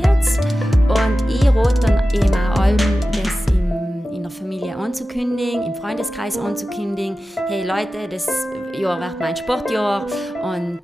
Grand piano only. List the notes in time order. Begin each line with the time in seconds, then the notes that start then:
0.04 E4 E5
0.38 D4 D5
0.95 C4 C5
1.65 B3 B4
1.88 E4 E5
2.22 D4 D5
2.33 C4 C5
2.67 B3 B4
2.79 D4 D5
3.02 E4 E5
3.71 E4 E5
4.05 D4 D5
4.62 C4 C5
5.31 B3 B4
5.54 E4 E5
5.89 D4 D5
6.00 C4 C5
6.34 A#3 A#4
6.45 D4 D5
6.68 F4 F5
7.37 E4 E5
7.71 D4 D5
8.28 C4 C5
8.97 B3 B4
9.21 E4 E5
9.54 D4 D5
9.65 C4 C5
10.00 B3 B4
10.11 D4 D5
10.35 E4 E5